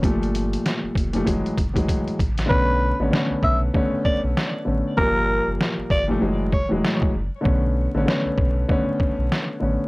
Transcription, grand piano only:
0.02 A#2 F3 G3 A3
1.13 A#2 F3 G3 A3
1.24 A2 E3 F#3 G#3
1.74 A2 E3 F#3 G#3
2.46 D3 A3 B3 C#4
3.00 D3 A3 B3 C#4
3.10 D3 A3 B3 C#4
3.74 D3 A3 B3 C#4
4.65 D3 A3 B3 C#4
4.97 A#2 F3 G3 A#3
6.08 A#2 F3 G3 A3
6.19 A2 E3 F#3 G#3
6.69 A2 E3 F#3 G#3
7.41 D3 A3 B3 C#4
7.94 D3 A3 B3 C#4
8.06 D3 A3 B3 C#4
8.68 D3 A3 B3 C#4
9.60 D3 A3 B3 C#4

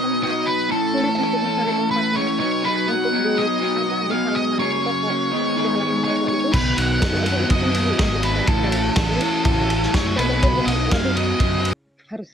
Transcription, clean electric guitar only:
Already playing: B2 B3 D#4
0.00 F#3
0.20 B2 F#3 B3 D#4
0.69 A2 E3 A3 C#4 E4
0.93 A3 C#4 E4
1.17 E3 A3 C#4 E4
1.42 A3 C#4 E4
1.65 A2 E3 A3 C#4 E4
1.90 A3 C#4 E4
2.13 E3 A3 C#4 E4
2.38 B2 F#3 B3 D#4
2.62 B2 F#3 B3 D#4
2.87 F#3 B3 D#4
3.10 B2 F#3 B3 D#4
3.35 F#3 B3 D#4
3.60 B2 F#3 B3 D#4
3.84 F#3 B3 D#4
4.08 B2 F#3 B3 D#4
4.57 F#2 C#3 F#3 A#3 C#4
4.82 F#3 A#3 C#4
5.06 C#3 F#3 A#3 C#4
5.31 G#2 D#3 G#3 B3 D#4
5.55 G#2 D#3 G#3 B3 D#4
5.79 G#3 B3 D#4
6.04 D#3 G#3 B3 D#4
6.52 B2 D#3 F#3 B3 D#4
6.77 F#3 B3 D#4
7.02 D#3 F#3 B3 D#4
7.25 F#3 B3 D#4
7.50 B2 D#3 F#3 B3 D#4
7.75 F#3 B3 D#4
7.99 D#3 F#3 B3 D#4
8.47 A2 E3 A3 C#4 E4
8.71 A3 C#4 E4
8.96 E3 A3 C#4 E4
9.20 A3 C#4 E4
9.44 A2 E3 A3 C#4 E4
9.68 A3 C#4 E4
9.93 E3 A3 C#4 E4
10.17 B2 F#3 B3 D#4
10.40 B2 F#3 B3 D#4
10.66 F#3 B3 D#4
10.90 B2 F#3 B3 D#4
11.14 F#3 B3 D#4
11.38 B2 F#3 B3 D#4
11.63 F#3 B3 D#4

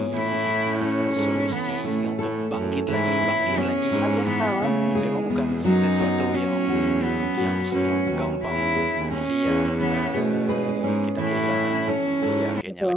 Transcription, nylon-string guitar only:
Already playing: B3 G#4 C#5
0.46 E4
0.81 C#4
1.16 E4
1.50 C#4
1.84 E4
2.19 A4
2.53 C#4
3.23 E4
3.58 B3
3.92 E4
4.27 B3
4.61 E4
4.95 G#4
5.30 B3
5.65 F#3
5.99 F#4
6.34 C#4
6.69 F#4
7.03 C#4
7.37 F#4
7.72 B4
8.07 C#4
8.76 G#4
9.11 C#4
9.46 G#4
9.81 C#4
10.14 G#4
10.49 B4
10.84 C#4
11.53 E4
11.88 C#4
12.23 E4
12.57 C#4

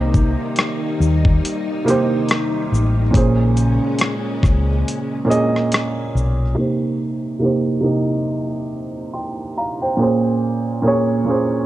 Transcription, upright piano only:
Already playing: C3 A#3 D#4 G4 C5
1.85 C3 A#3 D#4
1.89 G4 C5
3.11 A#2 A#3 C#4
3.15 G#4 C5
5.25 A#2 A#3 C#4
5.29 G#4 D#5
6.55 C3 A#3 D#4
6.59 G4 C5
7.39 C3 A#3 D#4
7.44 G4 C5
7.80 C3 A#3 D#4
7.85 G4 D#5
9.13 G5 C6
9.57 F5 A#5
9.82 C5 G5
9.97 A#2 A#3 C#4
10.01 G#4 C5
10.82 A#2 A#3 C#4
10.86 G#4 C#5
11.25 A#2 A#3 C#4
11.29 G#4 C5

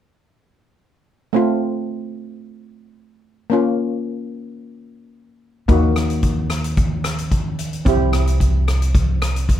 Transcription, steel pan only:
1.33 A3 C4 F4
3.50 A#3 C#4 F4
5.68 A#3 D#4 F#4
7.85 C4 E4 G4

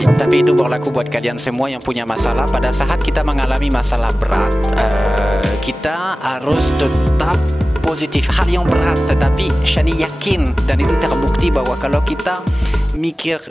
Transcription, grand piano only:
0.00 D3 C4
0.05 E4 A4
2.16 G3 E4
2.21 A4 A#4
4.33 G3 E4
4.37 A4 C5
4.64 G5
4.78 E5
4.91 D5
5.05 A#4
5.18 C5
5.32 A#4
6.49 D3 C4
6.54 E4 F#4
8.65 D3 C4
8.70 E4 A4
10.81 G3 E4
10.86 A4 A#4

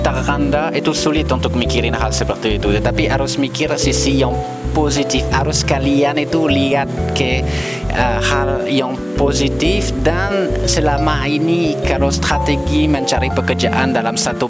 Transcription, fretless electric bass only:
0.00 B1
0.99 muted fretless electric bass stroke
1.17 D2
1.32 E2
1.65 D2
1.99 C2
2.50 G1
2.65 A1
3.65 muted fretless electric bass stroke
3.83 C2
4.64 B1
5.17 C2
5.32 D2
6.32 muted fretless electric bass stroke
6.50 F#2
6.83 muted fretless electric bass stroke
6.99 E2
7.32 D2
7.83 F#1
7.98 G1
8.98 muted fretless electric bass stroke
9.17 B1
9.65 A1
9.98 G1
10.50 G1
10.65 A#1
11.66 muted fretless electric bass stroke
11.84 C#2
11.99 D#2
12.32 C#2
12.66 D#2
13.17 D#2
13.32 F2
14.32 muted fretless electric bass stroke

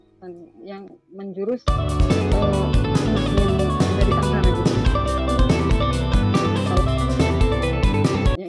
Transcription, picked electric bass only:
1.68 D2
2.11 F#2
2.42 D2
2.74 A1
3.05 A1
3.38 D2
3.80 F#2
4.11 D2
4.44 A1
4.75 A1
4.86 C2
5.50 E2
5.81 C2
6.13 G2
6.45 G2
6.77 C2
7.19 E2
7.51 C2
7.84 G2
8.14 G2
8.26 B1

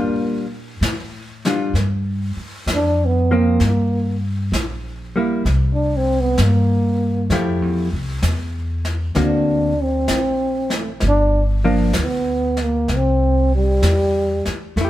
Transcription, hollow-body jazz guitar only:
Already playing: G3 D4 F4
1.46 G3 D4 F4
3.31 F3 A#3 C4
5.16 G3 A#3 E4
7.32 F3 A3 E4 G4
9.16 D3 A#3 C4 F#4
11.64 F3 A#3 D4
14.77 A3 E4
14.85 G4

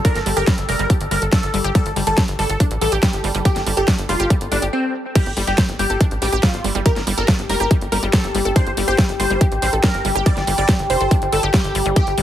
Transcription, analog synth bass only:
0.15 G1
0.26 G1
0.37 G1
0.58 G1
0.69 F1
0.79 G1
1.01 G1
1.11 G1
1.22 G1
1.43 G1
1.54 G1
1.64 G1
1.86 G1
1.96 G1
2.07 G1
2.28 G1
2.39 G1
2.49 G1
2.71 A1
2.81 A1
2.92 A1
3.13 G1
3.24 G1
3.35 G1
3.56 G1
3.67 G1
3.77 G1
3.98 G1
4.09 F1
4.20 G1
4.41 G1
4.52 G1
4.62 G1
5.26 G1
5.37 G1
5.47 G1
5.69 G1
5.79 G1
5.90 G1
6.11 A1
6.22 A1
6.33 A1
6.54 G1
6.64 G1
6.75 G1
6.96 G1
7.07 G1
7.18 G1
7.39 G1
7.49 F1
7.60 G1
7.81 G1
7.92 G1
8.03 G1
8.24 G1
8.35 G1
8.45 G1
8.67 G1
8.77 G1
8.88 G1
9.09 G1
9.20 G1
9.30 G1
9.52 A1
9.62 A1
9.73 A1
9.94 G1
10.05 G1
10.15 G1
10.37 G1
10.47 G1
10.58 G1
10.79 G1
10.90 F1
11.01 G1
11.22 G1
11.32 G1
11.43 G1
11.64 G1
11.75 G1
11.86 G1
12.07 G1
12.18 G1

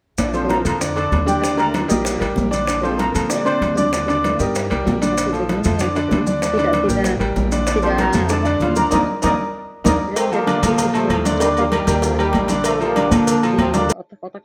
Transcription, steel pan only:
0.19 D4 D5
0.34 C4 C5
0.49 A#4 A#5
0.65 A#4 A#5
0.97 A4 A5
1.26 G4 G5
1.58 A#4 A#5
1.89 D#4 D#5
2.66 D4 D5
2.83 C4 C5
2.98 A#4 A#5
3.12 A#4 A#5
3.45 C4 C5
3.76 D4 D5
4.08 D4 D5
4.40 D#4 D#5
7.68 D4 D5
7.83 C4 C5
7.99 A#4 A#5
8.30 A4 A5
8.62 F4 F5
8.77 A#4 A#5
8.92 A#4 D5 D#5
9.24 A#4 D5 D#5
9.86 A#4 D5 D#5

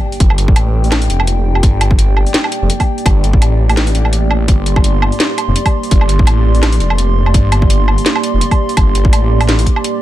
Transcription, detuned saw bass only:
0.20 G1
0.48 A1
1.10 F1
1.63 G1
2.62 F1
3.06 G1
3.33 A1
3.95 A1
4.48 G1
5.48 F1
5.91 G1
6.19 A1
6.81 F1
7.34 G1
8.34 F1
8.77 G1
9.05 A1

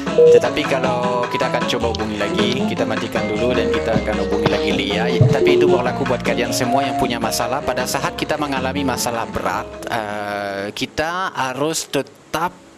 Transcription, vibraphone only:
0.10 D#5
0.29 E5
0.66 F#5
0.85 G#5
1.03 B5
3.19 C5
3.38 D#5
3.58 A#4
3.77 C#5
3.96 C5
4.16 A#4
4.84 G#4
4.92 A4
6.27 C5
6.46 D#5
6.65 F5
7.23 D#5
9.34 C5
9.54 D#5
10.12 F5
10.31 G5

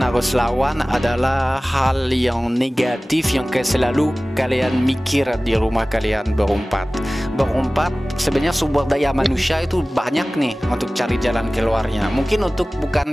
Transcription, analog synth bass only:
0.01 E1
1.64 E1
3.70 F#1
5.33 F#1
6.26 C#2
6.72 F#1
7.40 E1
9.03 E1
11.09 F#1
12.72 F#1

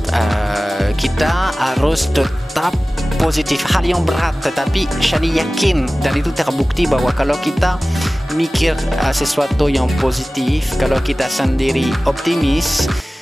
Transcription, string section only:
Already playing: E4 D5 G5
1.76 D3 C#5 F#5
3.70 E4 D5 G5
5.63 D3 C#5 F#5
7.57 E4 D5 G5
9.51 D3 C#5 F#5
11.44 E4 D5 G5

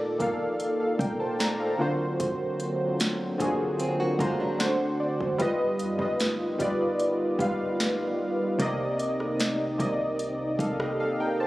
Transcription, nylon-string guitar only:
3.80 C4 G#4
4.00 A#3 F#4
4.20 G#3 F4
4.40 F#3 D4

